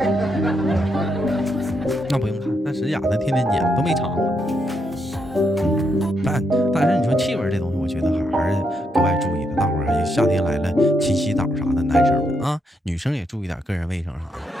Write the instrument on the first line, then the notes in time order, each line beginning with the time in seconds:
felt piano
0.00 G2 G5
0.05 D#5
0.34 D#3
0.64 G2
0.94 D3 G5
1.08 D#5
1.22 B3 D5
1.54 D4
1.84 C3 G4 C5
2.14 G3
2.45 D#4
2.74 G3
3.04 C5 D#5
3.32 D#5 G5
3.46 F5 G#5
3.60 F2 F5 G#5
3.89 C3 D#5 G5
4.17 G#3 C5 F5
4.47 C4
5.35 G2 G4 D5
5.65 D#3
5.93 G2
6.23 D3
6.50 B3 B4 D#5
6.81 D4 D5 F5
7.11 C3 C5 D#5
7.43 G3
7.73 C4
8.02 D#4 D#5
8.33 D5 D#5 G5 A#5
8.64 F5
8.95 D3 C5 F5 A5
9.27 A3
9.56 D3 G5
9.87 A3 F5
10.16 D3 F4 A4 D5
10.47 A3
10.75 D3 F4 G4 D5
11.05 C4
11.34 D3
11.64 C4
11.93 D3 C5 F5
12.21 C4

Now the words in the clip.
那不用看，那指甲他天天剪，都没长过。但但是你说气味这东西，我觉得还还是格外注意的。大伙儿还夏天来了，勤洗澡啥的，男生们啊，女生也注意点个人卫生啥的。